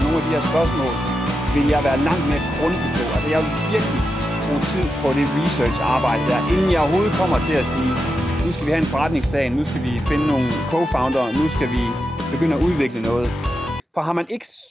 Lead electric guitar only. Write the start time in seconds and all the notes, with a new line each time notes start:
0.00 E5
0.46 D5
2.32 A5
2.74 A5
2.95 G5
3.09 D5
3.14 E5
3.58 E5
5.66 C#5
6.08 B4
6.26 C#5
6.49 D5
6.68 E5
10.06 C#5
10.30 B4
10.71 A4
11.12 G4
11.36 B4
11.55 B4
13.44 C#5
13.67 B4